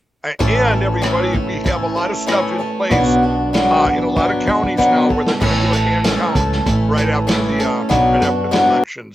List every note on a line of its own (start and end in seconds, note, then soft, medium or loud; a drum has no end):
0.39 2.87 A1 medium
0.39 0.71 A2 medium
0.39 0.71 E3 medium
0.39 0.71 A3 medium
0.39 0.70 C#4 medium
0.39 0.69 A4 medium
0.39 kick loud
0.39 closed hi-hat medium
0.71 1.01 A3 soft
0.71 1.01 C#4 soft
0.71 1.02 A4 soft
1.02 1.34 A2 medium
1.02 1.34 E3 medium
1.02 1.34 A3 medium
1.02 1.32 C#4 medium
1.02 1.31 A4 medium
1.02 cross-stick medium
1.02 closed hi-hat medium
1.33 1.64 A3 soft
1.33 1.64 C#4 soft
1.33 1.65 A4 medium
1.33 kick medium
1.64 1.96 E3 medium
1.64 1.96 A3 medium
1.64 1.96 C#4 medium
1.64 1.95 A4 medium
1.64 kick medium
1.64 closed hi-hat medium
1.96 2.26 A3 soft
1.96 2.26 C#4 medium
1.96 2.27 A4 medium
2.26 2.59 A2 medium
2.26 2.59 E3 medium
2.26 2.59 A3 medium
2.26 2.58 C#4 medium
2.26 2.57 A4 medium
2.26 cross-stick medium
2.26 closed hi-hat medium
2.58 2.91 A3 soft
2.58 2.91 C#4 medium
2.58 2.90 A4 soft
2.90 5.06 B1 medium
2.90 3.22 B2 medium
2.90 3.22 F#3 medium
2.90 3.22 B3 medium
2.90 3.22 D4 medium
2.90 3.21 F#4 medium
2.90 kick loud
2.90 closed hi-hat medium
3.22 3.53 B3 soft
3.22 3.53 D4 soft
3.22 3.53 F#4 medium
3.53 3.84 B2 medium
3.53 3.85 F#3 medium
3.53 3.85 B3 medium
3.53 3.85 D4 medium
3.53 3.83 F#4 medium
3.53 snare loud
3.53 closed hi-hat medium
3.85 4.15 B3 soft
3.85 4.16 D4 soft
3.85 4.16 F#4 medium
3.85 kick medium
4.16 4.47 F#3 medium
4.16 4.47 B3 medium
4.16 4.47 D4 medium
4.16 4.46 F#4 medium
4.16 kick loud
4.47 4.77 B3 soft
4.47 4.77 D4 soft
4.47 4.78 F#4 medium
4.47 kick medium
4.63 kick medium
4.77 5.09 B2 medium
4.77 5.10 F#3 medium
4.77 5.09 B3 medium
4.77 5.10 D4 medium
4.77 5.09 F#4 medium
4.77 kick medium
5.09 5.41 A3 soft
5.09 5.40 C#4 soft
5.09 5.40 A4 medium
5.09 kick medium
5.27 snare medium
5.40 6.16 A1 medium
5.40 5.72 A2 medium
5.40 5.72 E3 medium
5.40 5.72 A3 medium
5.40 5.71 C#4 medium
5.40 5.70 A4 medium
5.40 kick loud
5.40 crash medium
5.71 6.03 A3 soft
5.71 6.03 C#4 soft
5.71 6.03 A4 soft
5.71 closed hi-hat medium
6.04 6.35 A2 medium
6.04 6.35 E3 medium
6.04 6.35 A3 medium
6.04 6.35 C#4 medium
6.04 6.34 A4 medium
6.04 snare loud
6.04 closed hi-hat medium
6.35 6.60 C#2 medium
6.35 6.65 A3 soft
6.35 6.66 C#4 soft
6.35 6.66 A4 medium
6.35 kick medium
6.35 closed hi-hat medium
6.52 snare soft
6.66 7.66 A1 medium
6.66 6.97 E3 medium
6.66 6.97 A3 medium
6.66 6.96 C#4 medium
6.66 6.95 A4 medium
6.66 kick loud
6.66 closed hi-hat medium
6.97 7.91 E3 medium
6.97 7.26 A3 soft
6.97 7.27 C#4 soft
6.97 7.27 A4 medium
6.97 closed hi-hat medium
7.27 7.59 A2 medium
7.27 7.59 E3 medium
7.27 7.59 A3 medium
7.27 7.58 C#4 medium
7.27 7.57 A4 medium
7.27 snare loud
7.27 closed hi-hat medium
7.58 7.89 A3 soft
7.58 7.90 C#4 soft
7.58 7.90 A4 medium
7.58 closed hi-hat medium
7.89 8.16 B1 loud
7.89 8.21 B2 medium
7.89 8.21 F#3 medium
7.89 8.21 B3 medium
7.89 8.20 D4 medium
7.89 8.19 F#4 medium
7.89 kick loud
7.89 closed hi-hat medium
8.20 8.71 F#2 medium
8.20 8.51 B3 soft
8.20 8.51 D4 soft
8.20 8.52 F#4 soft
8.20 closed hi-hat medium
8.51 8.83 B2 medium
8.51 8.83 F#3 medium
8.51 8.83 B3 medium
8.51 8.84 D4 medium
8.51 8.83 F#4 medium
8.51 snare loud
8.51 closed hi-hat medium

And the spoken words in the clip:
and everybody. We have a lot of stuff in place uh, in a lot of counties now where they're going to do a hand count right after the uh, right after the election.